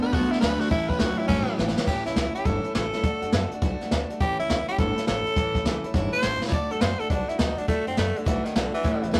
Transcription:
Already playing: D3 B3
0.02 A3 D4 F#4 B4, muted upright bass stroke, ride
0.13 B1 D3 A3 B3 D4 F#4, kick, ride
0.31 A3 D4 E4 F#4, muted upright bass stroke, snare, ride
0.40 D2 D3 A3 D4 F#4 B4, snare, ride
0.59 A3 D4 F#4, snare, ride
0.69 A1 A2 E3 A3 C#4 E4, kick, ride
0.88 C#2 A3 C#4 E4 B4, kick, ride
0.99 C#2 A2 E3 F#3 A3 C#4 E4 F#4, snare, ride
1.17 A3 C#4 E4, muted upright bass stroke, ride
1.27 G1 A2 E3 F#3 A3 C#4 E4, kick, snare, ride
1.46 A3 C#4 E4, muted upright bass stroke, ride
1.57 A1 A2 E3 A3 C#4 E4, snare
1.68 snare
1.76 A3 C#4 E4, muted upright bass stroke, snare
1.86 A1 A2 E3 A3 C#4 E4 G4, kick, crash
2.04 C#2 A3 C#4 E4, snare, closed hi-hat
2.14 C#2 E3 A3 C#4 E4, snare, closed hi-hat
2.35 A3 C#4 E4 G4, muted upright bass stroke, closed hi-hat
2.45 G1 A2 E3 A3 C#4 E4 A4, kick, closed hi-hat
2.64 A3 C#4 E4, closed hi-hat
2.75 A1 E3 A3 C#4 E4 A4, snare, closed hi-hat
2.93 A3 C#4 E4, snare, closed hi-hat
3.03 D2 D3 A3 D4 F#4, kick, closed hi-hat
3.22 F#2 A3 D4 F#4, closed hi-hat
3.32 F#2 D3 A3 D4 F#4, snare, closed hi-hat
3.51 D4 F#4, muted upright bass stroke, closed hi-hat
3.55 A3
3.61 B1 D3 A3 D4 F#4, kick, closed hi-hat
3.81 A3 D4 F#4, snare, closed hi-hat
3.91 D2 D3 A3 D4 F#4, snare, closed hi-hat
4.10 A3 D4 F#4, muted upright bass stroke, closed hi-hat
4.20 A1 A2 E3 A3 C#4 E4 G4, kick, closed hi-hat
4.39 C#2 C#4 E4, closed hi-hat
4.43 A3
4.50 C#2 E3 A3 C#4 E4, snare, closed hi-hat
4.68 A3 C#4 E4 G4, muted upright bass stroke, closed hi-hat
4.78 G1 A2 E3 A3 C#4 E4 A4, kick, closed hi-hat
4.96 A3 C#4 E4, muted upright bass stroke, snare, closed hi-hat
5.06 A1 E3 A3 C#4 E4 A4, snare, closed hi-hat
5.25 A3 C#4 E4, muted upright bass stroke, closed hi-hat
5.36 A1 A2 E3 A3 C#4 E4, kick, closed hi-hat
5.55 C#2 A3 C#4 E4, kick, snare, closed hi-hat
5.65 C#2 E3 A3 C#4, snare, closed hi-hat
5.69 E4
5.83 A3 C#4 E4, muted upright bass stroke, closed hi-hat
5.94 G1 A2 E3 A3 C#4 E4, kick, snare, closed hi-hat
6.12 A3 C#4 E4 C5, muted upright bass stroke, closed hi-hat
6.22 A1 E3 A3 C#4 E4, snare, closed hi-hat
6.41 A3 C#4 E4, muted upright bass stroke, snare
6.48 D2 D3, kick, snare, closed hi-hat
6.52 A3 D4 F#4 D5
6.70 F#2 A3 D4 F#4 A4, closed hi-hat
6.81 F#2 D3 A3 D4 F#4 C5, snare, closed hi-hat
6.99 A3 D4 F#4 A4, muted upright bass stroke, closed hi-hat
7.10 B1 D3 A3 D4 F#4, kick, closed hi-hat
7.28 A3 D4 E4 F#4, muted upright bass stroke, snare, closed hi-hat
7.38 D2 D3 A3 D4 D#4 F#4, snare, closed hi-hat
7.57 A3 D4 F#4, muted upright bass stroke, closed hi-hat
7.68 D2 D3 A3 D4 F#4, kick, closed hi-hat
7.86 F#2 A3 C4 D4 F#4, closed hi-hat
7.97 F#2 D3 A3 D4 F#4, snare, closed hi-hat
8.15 D3 A3 D4 F#4, closed hi-hat
8.25 B1 D3 E3 A3 D4 F#4, kick, snare, closed hi-hat
8.44 D#3 A3 D4 F#4, snare, closed hi-hat
8.55 B1 D3 A3 D4 F#4, snare, closed hi-hat
8.72 E3 A3 D4 F#4, muted upright bass stroke, closed hi-hat
8.83 A1 A2 E3 A3 C#4 E4, kick, closed hi-hat
9.02 C#2 A3 C#4 E4, closed hi-hat
9.11 C#2 A2 E3 F#3 A3 C#4 E4, snare, closed hi-hat

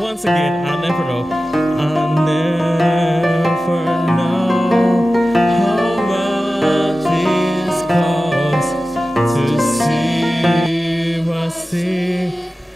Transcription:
0.27 F3
0.68 D5
0.89 C4
1.31 F4
1.53 D#3
1.95 F4
2.17 D#4
2.59 D#4
2.80 F3
3.23 D5
3.44 C4
3.87 F4
4.08 A#2
4.50 C5
4.71 A#3
5.14 A#4
5.35 F3
5.78 D5
5.98 C4
6.62 D#3
7.05 F4
7.25 D#4
7.68 D#4
7.89 F3
8.32 D5
8.53 C4
8.96 F4
9.16 A#2
9.58 C5
9.80 A#3
10.22 A#4
10.44 F3

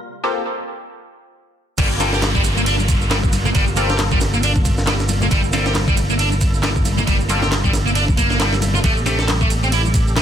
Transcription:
0.24 A#3 C4 F4 G4 A4
1.78 G1 C3 G3 A#3 F4 A4, kick, crash, ride, downlifter, shaker
1.91 shaker
2.00 G3 A#3 C4 F4 A4, snare, ride, shaker
2.13 G4, snare, shaker
2.22 snare, clap, ride, high conga, shaker
2.35 G3, kick, shaker
2.44 ride, shaker
2.57 A#3, shaker
2.66 D4, ride, shaker
2.80 high conga, shaker
2.88 kick, ride, shaker
3.01 shaker
3.11 G3, snare, clap, ride, shaker
3.23 kick, shaker
3.33 ride, high conga, shaker
3.45 A#3, low conga, shaker
3.55 G1 G3, kick, ride, shaker
3.67 shaker
3.77 G3 A#3 C4 F4 A4, ride, shaker
3.89 G4, snare, shaker
3.98 snare, clap, ride, high conga, shaker
4.11 G3, kick, shaker
4.21 snare, ride, shaker
4.34 A#3, shaker
4.43 D4, ride, shaker
4.56 kick, high conga, shaker
4.65 kick, ride, shaker
4.78 snare, shaker
4.87 G3, snare, clap, ride, shaker
5.00 snare, shaker
5.09 ride, high conga, shaker
5.21 A#3, low conga, shaker
5.31 G1 G3 E4, kick, ride, shaker
5.44 shaker
5.53 G3 A#3 C4 F4 A4, snare, ride, shaker
5.66 G4, snare, shaker
5.74 snare, clap, ride, high conga, shaker
5.88 G3, kick, shaker
5.97 ride, shaker
6.10 A#3, shaker
6.19 D4, ride, shaker
6.32 high conga, shaker
6.41 kick, ride, shaker
6.54 shaker
6.63 G3, snare, clap, ride, shaker
6.76 kick, shaker
6.85 ride, high conga, shaker
6.98 A#3, low conga, shaker
7.07 G1 G3, kick, ride, shaker
7.20 shaker
7.29 G3 A#3 C4 F4 A4, ride, shaker
7.42 G4, snare, low conga, shaker
7.51 snare, clap, ride, high conga, shaker
7.64 G3, kick, shaker
7.73 snare, ride, shaker
7.86 A#3, shaker
7.95 D4, ride, shaker
8.08 kick, high conga, shaker
8.17 A#3, kick, ride, shaker
8.30 A#3, snare, shaker
8.40 G3, snare, clap, ride, shaker
8.53 snare, shaker
8.61 ride, high conga, shaker
8.74 F4, low conga, shaker
8.84 A1 A3 G4, kick, ride, shaker
8.97 shaker
9.06 A3 C4 G4 A4, snare, ride, shaker
9.19 A4, snare, shaker
9.28 snare, clap, ride, high conga, shaker
9.41 A3, kick, shaker
9.50 ride, shaker
9.63 C4, shaker
9.72 E4, ride, shaker
9.85 high conga, shaker
9.94 kick, ride, shaker
10.08 shaker
10.16 A3, snare, clap, ride, shaker

